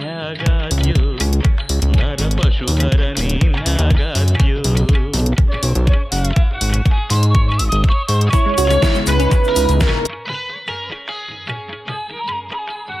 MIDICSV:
0, 0, Header, 1, 6, 480
1, 0, Start_track
1, 0, Tempo, 491803
1, 452, Time_signature, 4, 2, 24, 8
1, 9837, End_track
2, 0, Start_track
2, 0, Title_t, "Soft synth lead"
2, 0, Program_c, 0, 80
2, 8131, Note_on_c, 0, 73, 101
2, 8758, Note_off_c, 0, 73, 0
2, 8852, Note_on_c, 0, 71, 100
2, 9571, Note_on_c, 0, 70, 112
2, 9585, Note_off_c, 0, 71, 0
2, 9837, Note_off_c, 0, 70, 0
2, 9837, End_track
3, 0, Start_track
3, 0, Title_t, "Analog synth pad"
3, 0, Program_c, 1, 89
3, 8130, Note_on_c, 1, 49, 81
3, 8130, Note_on_c, 1, 56, 75
3, 8130, Note_on_c, 1, 59, 73
3, 8130, Note_on_c, 1, 63, 72
3, 8131, Note_on_c, 1, 64, 87
3, 9837, Note_off_c, 1, 49, 0
3, 9837, Note_off_c, 1, 56, 0
3, 9837, Note_off_c, 1, 59, 0
3, 9837, Note_off_c, 1, 63, 0
3, 9837, Note_off_c, 1, 64, 0
3, 9837, End_track
4, 0, Start_track
4, 0, Title_t, "Synth arpeggio sound"
4, 0, Program_c, 2, 84
4, 8131, Note_on_c, 2, 64, 97
4, 8199, Note_off_c, 2, 64, 0
4, 8255, Note_on_c, 2, 56, 66
4, 8318, Note_off_c, 2, 56, 0
4, 8371, Note_on_c, 2, 66, 87
4, 8439, Note_off_c, 2, 66, 0
4, 8495, Note_on_c, 2, 56, 65
4, 8559, Note_off_c, 2, 56, 0
4, 8611, Note_on_c, 2, 64, 92
4, 8679, Note_off_c, 2, 64, 0
4, 8735, Note_on_c, 2, 56, 63
4, 8798, Note_off_c, 2, 56, 0
4, 8852, Note_on_c, 2, 56, 65
4, 8919, Note_off_c, 2, 56, 0
4, 8975, Note_on_c, 2, 61, 96
4, 9837, Note_off_c, 2, 61, 0
4, 9837, End_track
5, 0, Start_track
5, 0, Title_t, "Analog synth bass"
5, 0, Program_c, 3, 38
5, 692, Note_on_c, 3, 37, 96
5, 889, Note_off_c, 3, 37, 0
5, 1172, Note_on_c, 3, 37, 93
5, 1369, Note_off_c, 3, 37, 0
5, 1651, Note_on_c, 3, 37, 88
5, 1752, Note_off_c, 3, 37, 0
5, 1775, Note_on_c, 3, 37, 91
5, 1970, Note_off_c, 3, 37, 0
5, 2131, Note_on_c, 3, 32, 88
5, 2329, Note_off_c, 3, 32, 0
5, 2611, Note_on_c, 3, 39, 79
5, 2808, Note_off_c, 3, 39, 0
5, 3092, Note_on_c, 3, 27, 84
5, 3289, Note_off_c, 3, 27, 0
5, 3572, Note_on_c, 3, 37, 84
5, 3673, Note_off_c, 3, 37, 0
5, 3695, Note_on_c, 3, 39, 84
5, 3890, Note_off_c, 3, 39, 0
5, 4052, Note_on_c, 3, 42, 82
5, 4249, Note_off_c, 3, 42, 0
5, 4532, Note_on_c, 3, 35, 97
5, 4729, Note_off_c, 3, 35, 0
5, 5011, Note_on_c, 3, 35, 90
5, 5209, Note_off_c, 3, 35, 0
5, 5491, Note_on_c, 3, 35, 86
5, 5592, Note_off_c, 3, 35, 0
5, 5614, Note_on_c, 3, 35, 89
5, 5809, Note_off_c, 3, 35, 0
5, 5971, Note_on_c, 3, 30, 84
5, 6168, Note_off_c, 3, 30, 0
5, 6451, Note_on_c, 3, 32, 79
5, 6649, Note_off_c, 3, 32, 0
5, 6931, Note_on_c, 3, 44, 86
5, 7411, Note_on_c, 3, 32, 92
5, 7426, Note_off_c, 3, 44, 0
5, 7512, Note_off_c, 3, 32, 0
5, 7535, Note_on_c, 3, 32, 77
5, 7730, Note_off_c, 3, 32, 0
5, 7892, Note_on_c, 3, 44, 85
5, 8089, Note_off_c, 3, 44, 0
5, 8371, Note_on_c, 3, 37, 97
5, 8568, Note_off_c, 3, 37, 0
5, 8851, Note_on_c, 3, 37, 92
5, 9049, Note_off_c, 3, 37, 0
5, 9331, Note_on_c, 3, 37, 89
5, 9432, Note_off_c, 3, 37, 0
5, 9455, Note_on_c, 3, 37, 94
5, 9650, Note_off_c, 3, 37, 0
5, 9837, End_track
6, 0, Start_track
6, 0, Title_t, "Drums"
6, 451, Note_on_c, 9, 36, 115
6, 452, Note_on_c, 9, 42, 51
6, 549, Note_off_c, 9, 36, 0
6, 550, Note_off_c, 9, 42, 0
6, 691, Note_on_c, 9, 46, 96
6, 789, Note_off_c, 9, 46, 0
6, 815, Note_on_c, 9, 42, 65
6, 913, Note_off_c, 9, 42, 0
6, 931, Note_on_c, 9, 36, 99
6, 931, Note_on_c, 9, 42, 53
6, 1029, Note_off_c, 9, 36, 0
6, 1029, Note_off_c, 9, 42, 0
6, 1171, Note_on_c, 9, 46, 91
6, 1269, Note_off_c, 9, 46, 0
6, 1295, Note_on_c, 9, 42, 63
6, 1393, Note_off_c, 9, 42, 0
6, 1411, Note_on_c, 9, 36, 115
6, 1412, Note_on_c, 9, 42, 52
6, 1509, Note_off_c, 9, 36, 0
6, 1510, Note_off_c, 9, 42, 0
6, 1652, Note_on_c, 9, 46, 104
6, 1749, Note_off_c, 9, 46, 0
6, 1776, Note_on_c, 9, 42, 64
6, 1873, Note_off_c, 9, 42, 0
6, 1891, Note_on_c, 9, 36, 101
6, 1892, Note_on_c, 9, 42, 51
6, 1989, Note_off_c, 9, 36, 0
6, 1990, Note_off_c, 9, 42, 0
6, 2132, Note_on_c, 9, 46, 87
6, 2229, Note_off_c, 9, 46, 0
6, 2255, Note_on_c, 9, 42, 65
6, 2353, Note_off_c, 9, 42, 0
6, 2371, Note_on_c, 9, 36, 122
6, 2371, Note_on_c, 9, 42, 52
6, 2468, Note_off_c, 9, 36, 0
6, 2469, Note_off_c, 9, 42, 0
6, 2611, Note_on_c, 9, 46, 103
6, 2709, Note_off_c, 9, 46, 0
6, 2735, Note_on_c, 9, 42, 66
6, 2833, Note_off_c, 9, 42, 0
6, 2851, Note_on_c, 9, 36, 108
6, 2851, Note_on_c, 9, 42, 51
6, 2948, Note_off_c, 9, 36, 0
6, 2949, Note_off_c, 9, 42, 0
6, 3091, Note_on_c, 9, 46, 97
6, 3189, Note_off_c, 9, 46, 0
6, 3215, Note_on_c, 9, 42, 62
6, 3313, Note_off_c, 9, 42, 0
6, 3331, Note_on_c, 9, 36, 124
6, 3332, Note_on_c, 9, 42, 51
6, 3429, Note_off_c, 9, 36, 0
6, 3430, Note_off_c, 9, 42, 0
6, 3572, Note_on_c, 9, 46, 104
6, 3669, Note_off_c, 9, 46, 0
6, 3696, Note_on_c, 9, 42, 66
6, 3794, Note_off_c, 9, 42, 0
6, 3811, Note_on_c, 9, 36, 106
6, 3812, Note_on_c, 9, 42, 50
6, 3909, Note_off_c, 9, 36, 0
6, 3910, Note_off_c, 9, 42, 0
6, 4052, Note_on_c, 9, 46, 92
6, 4149, Note_off_c, 9, 46, 0
6, 4176, Note_on_c, 9, 42, 63
6, 4273, Note_off_c, 9, 42, 0
6, 4291, Note_on_c, 9, 36, 118
6, 4292, Note_on_c, 9, 42, 49
6, 4388, Note_off_c, 9, 36, 0
6, 4390, Note_off_c, 9, 42, 0
6, 4532, Note_on_c, 9, 46, 105
6, 4629, Note_off_c, 9, 46, 0
6, 4655, Note_on_c, 9, 42, 60
6, 4753, Note_off_c, 9, 42, 0
6, 4771, Note_on_c, 9, 36, 108
6, 4772, Note_on_c, 9, 42, 50
6, 4868, Note_off_c, 9, 36, 0
6, 4869, Note_off_c, 9, 42, 0
6, 5012, Note_on_c, 9, 46, 96
6, 5109, Note_off_c, 9, 46, 0
6, 5135, Note_on_c, 9, 42, 62
6, 5233, Note_off_c, 9, 42, 0
6, 5251, Note_on_c, 9, 36, 126
6, 5252, Note_on_c, 9, 42, 51
6, 5348, Note_off_c, 9, 36, 0
6, 5350, Note_off_c, 9, 42, 0
6, 5492, Note_on_c, 9, 46, 110
6, 5589, Note_off_c, 9, 46, 0
6, 5615, Note_on_c, 9, 42, 60
6, 5713, Note_off_c, 9, 42, 0
6, 5731, Note_on_c, 9, 36, 109
6, 5732, Note_on_c, 9, 42, 49
6, 5828, Note_off_c, 9, 36, 0
6, 5829, Note_off_c, 9, 42, 0
6, 5971, Note_on_c, 9, 46, 92
6, 6069, Note_off_c, 9, 46, 0
6, 6096, Note_on_c, 9, 42, 60
6, 6193, Note_off_c, 9, 42, 0
6, 6210, Note_on_c, 9, 36, 114
6, 6212, Note_on_c, 9, 42, 48
6, 6308, Note_off_c, 9, 36, 0
6, 6309, Note_off_c, 9, 42, 0
6, 6452, Note_on_c, 9, 46, 105
6, 6549, Note_off_c, 9, 46, 0
6, 6576, Note_on_c, 9, 42, 60
6, 6673, Note_off_c, 9, 42, 0
6, 6691, Note_on_c, 9, 36, 106
6, 6692, Note_on_c, 9, 42, 49
6, 6788, Note_off_c, 9, 36, 0
6, 6790, Note_off_c, 9, 42, 0
6, 6932, Note_on_c, 9, 46, 98
6, 7030, Note_off_c, 9, 46, 0
6, 7056, Note_on_c, 9, 42, 59
6, 7153, Note_off_c, 9, 42, 0
6, 7170, Note_on_c, 9, 36, 124
6, 7172, Note_on_c, 9, 42, 48
6, 7268, Note_off_c, 9, 36, 0
6, 7270, Note_off_c, 9, 42, 0
6, 7411, Note_on_c, 9, 46, 105
6, 7509, Note_off_c, 9, 46, 0
6, 7535, Note_on_c, 9, 42, 60
6, 7633, Note_off_c, 9, 42, 0
6, 7650, Note_on_c, 9, 36, 106
6, 7652, Note_on_c, 9, 42, 48
6, 7748, Note_off_c, 9, 36, 0
6, 7749, Note_off_c, 9, 42, 0
6, 7891, Note_on_c, 9, 46, 91
6, 7989, Note_off_c, 9, 46, 0
6, 8015, Note_on_c, 9, 42, 59
6, 8113, Note_off_c, 9, 42, 0
6, 8131, Note_on_c, 9, 36, 112
6, 8131, Note_on_c, 9, 82, 52
6, 8132, Note_on_c, 9, 42, 49
6, 8228, Note_off_c, 9, 36, 0
6, 8229, Note_off_c, 9, 42, 0
6, 8229, Note_off_c, 9, 82, 0
6, 8372, Note_on_c, 9, 46, 103
6, 8373, Note_on_c, 9, 82, 94
6, 8470, Note_off_c, 9, 46, 0
6, 8471, Note_off_c, 9, 82, 0
6, 8496, Note_on_c, 9, 42, 59
6, 8498, Note_on_c, 9, 82, 39
6, 8594, Note_off_c, 9, 42, 0
6, 8596, Note_off_c, 9, 82, 0
6, 8611, Note_on_c, 9, 36, 102
6, 8612, Note_on_c, 9, 42, 47
6, 8614, Note_on_c, 9, 38, 107
6, 8617, Note_on_c, 9, 82, 49
6, 8708, Note_off_c, 9, 36, 0
6, 8710, Note_off_c, 9, 42, 0
6, 8711, Note_off_c, 9, 38, 0
6, 8714, Note_off_c, 9, 82, 0
6, 8731, Note_on_c, 9, 82, 37
6, 8828, Note_off_c, 9, 82, 0
6, 8847, Note_on_c, 9, 82, 92
6, 8852, Note_on_c, 9, 46, 97
6, 8944, Note_off_c, 9, 82, 0
6, 8949, Note_off_c, 9, 46, 0
6, 8976, Note_on_c, 9, 42, 61
6, 8981, Note_on_c, 9, 82, 35
6, 9073, Note_off_c, 9, 42, 0
6, 9078, Note_off_c, 9, 82, 0
6, 9090, Note_on_c, 9, 82, 49
6, 9091, Note_on_c, 9, 36, 117
6, 9092, Note_on_c, 9, 42, 50
6, 9188, Note_off_c, 9, 36, 0
6, 9188, Note_off_c, 9, 82, 0
6, 9189, Note_off_c, 9, 42, 0
6, 9215, Note_on_c, 9, 82, 33
6, 9312, Note_off_c, 9, 82, 0
6, 9331, Note_on_c, 9, 46, 107
6, 9333, Note_on_c, 9, 82, 97
6, 9429, Note_off_c, 9, 46, 0
6, 9430, Note_off_c, 9, 82, 0
6, 9455, Note_on_c, 9, 42, 62
6, 9465, Note_on_c, 9, 82, 43
6, 9553, Note_off_c, 9, 42, 0
6, 9562, Note_off_c, 9, 82, 0
6, 9567, Note_on_c, 9, 82, 47
6, 9571, Note_on_c, 9, 36, 103
6, 9571, Note_on_c, 9, 42, 49
6, 9573, Note_on_c, 9, 38, 106
6, 9665, Note_off_c, 9, 82, 0
6, 9668, Note_off_c, 9, 36, 0
6, 9669, Note_off_c, 9, 42, 0
6, 9670, Note_off_c, 9, 38, 0
6, 9837, End_track
0, 0, End_of_file